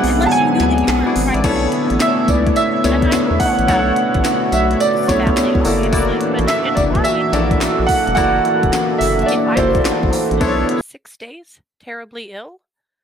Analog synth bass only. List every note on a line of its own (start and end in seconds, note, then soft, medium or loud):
0.04 0.27 B1 medium
0.60 0.83 D2 medium
0.88 1.03 B1 medium
1.16 1.31 G#1 medium
1.34 1.43 A1 medium
1.44 1.67 B1 loud
1.91 1.99 A1 medium
2.28 2.52 C#2 loud
2.85 3.08 C#2 loud
3.12 3.20 E2 medium
3.31 3.39 E2 medium
3.59 3.67 A1 medium
3.68 3.92 B1 loud
4.15 4.23 A1 medium
4.52 4.76 B1 loud
5.09 5.32 B1 medium
5.37 5.44 C#2 medium
5.55 5.63 C#2 medium
5.65 6.12 F#1 medium
6.39 6.47 A1 medium
6.77 7.00 F#1 loud
7.33 7.56 A#1 medium
7.61 7.68 A#1 soft
7.79 7.88 A#1 loud
8.07 8.16 E1 medium
8.17 8.40 F#1 loud
8.64 8.72 E1 medium
9.01 9.24 F#1 loud
9.57 9.80 F#1 medium
9.85 9.92 A1 medium
10.03 10.12 A1 medium
10.31 10.40 A1 medium
10.41 10.65 B1 loud